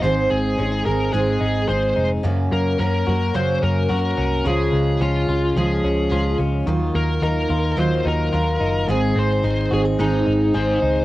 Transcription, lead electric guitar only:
X:1
M:4/4
L:1/16
Q:1/4=108
K:Abmix
V:1 name="Lead electric guitar"
c2 A4 B2 A4 c3 z | z2 B2 B4 c2 B6 | A4 F4 A6 z2 | z2 B2 B4 c2 B6 |
A2 c4 A2 E4 c4 |]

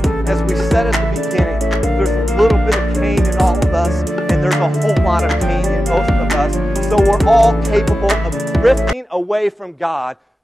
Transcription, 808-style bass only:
X:1
M:4/4
L:1/8
Q:1/4=134
K:Aphr
V:1 name="808-style bass" clef=bass
A,,,3 A,,,2 z A,,,2 | B,,,3 B,,,3 B,,, B,,, | D,,2 z D,3 D,,2 | G,,,3 G,,,4 G,,, |
A,,,3 A,,,2 z A,,,2 |]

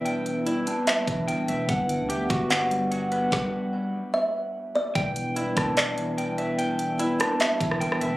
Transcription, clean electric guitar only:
X:1
M:4/4
L:1/8
Q:1/4=147
K:Em
V:1 name="Clean electric guitar"
[E,Deg]2 E D2 E, g e | f2 G F2 G, f B- | B4- B z3 | g2 E D2 E, g e |
g2 E D2 E, g e |]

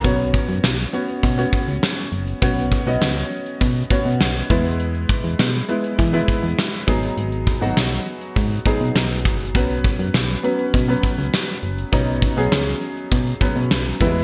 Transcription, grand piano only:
X:1
M:4/4
L:1/16
Q:1/4=101
K:G#m
V:1 name="Grand piano"
[B,CFc]4- [B,CFc] z [B,CFc]2 z [B,CFc]6 z | [B,CFc]2 z [B,CFd]6 z [B,CFc]4 [G,B,EB]2- | [G,B,EB]4 z2 [G,B,EB]2 z [G,B,EB]4- [G,B,EB] [F,B,DG]2- | [F,B,DG]2 z [F,B,DF]6 z [F,B,DG]4- [F,B,DG] z |
[F,B,CB]4- [F,B,CB] z [F,B,CB]2 z [F,B,CB]6 z | [F,B,CD]2 z [F,B,CG]6 z [F,B,CB]4 [=G,^G,B,EB]2 |]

